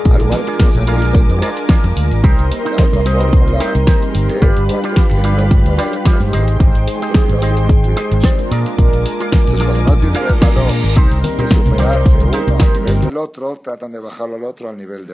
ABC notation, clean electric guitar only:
X:1
M:4/4
L:1/16
Q:"Swing 16ths" 1/4=110
K:Cm
V:1 name="Clean electric guitar"
[FABd]2 z [FABd] z2 [FABf]2 z2 [FABd] z [FABd] z3 | [EGBc]2 z [EGBc] z2 [EGBe]2 z2 [EGBc] z [EGBc] z3 | [FG=Bd]2 z [FGBd] z2 [FGBd]2 z2 [FGBd] z [FGBd] z [GAce]2- | [GAce]2 z [GAce] z2 [GAce]2 z2 [GAce] z [GAcd] z [FABd]2- |
[FABd]2 z [FABd] z2 [FABd]2 z2 [FABf] z [FABd] z3 | [EGBc]2 z [EGBc] z2 [EGBd]2 z2 [EGBc] z [EGBc] z3 |]